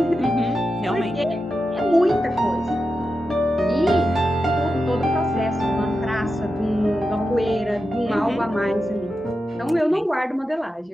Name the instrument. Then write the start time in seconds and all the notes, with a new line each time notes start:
grand piano
Already playing: F1 F2 C3 D3 F3 C5 D#5 F5
0.23 A#1 A#2 G5
0.55 F3 A5
0.86 A3 F5
1.18 F3
1.50 A3 D5
1.79 D4 F5
2.09 D#1 D#2 F#5
2.37 A#2 A#5
2.68 D#3 F#5
2.99 A#2
3.29 D#3 D5
3.58 F#3 D#5
3.87 F1 F2 F5
4.15 C3 A5
4.44 D#3 F5
4.74 C3
5.03 D#3 G5
5.34 A3
5.60 C2 A5
5.92 C3
6.22 D#3
6.53 C3
6.85 D#3 D#5
7.01 G5
7.18 A3
7.47 C2 F5
7.78 G2
7.91 F5
8.06 C3 D#5
8.35 F3
8.52 D5
8.65 G3 C5
9.10 A4
9.24 A#2 A#4
9.55 F3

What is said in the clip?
uhum, realmente. Porque é muita coisa. E todo, todo o processo de uma traça, de, um, de uma poeira, de um Uhum. algo a mais ali. Então, eu não guardo modelagem.